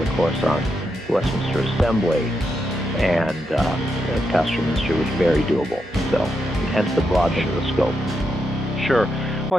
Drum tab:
CC |----------------|x---------------|----------------|x---------------|
RD |x-x-x-x-x-x-x-x-|--x-x-x-x-x-x-x-|x-x-x-x-x-x-x---|----------------|
SD |--------o-o-----|--------o-o-----|--------o-o---o-|------o---------|
FT |----------------|----------------|---------------o|----------------|
BD |o---o---o---o---|o---o---o---o---|o---o---o---o---|o------o--------|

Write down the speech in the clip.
a course on the Westminster Assembly and uh, uh, pastoral ministry was very doable. So, hence the broadening of the scope. Sure. Well,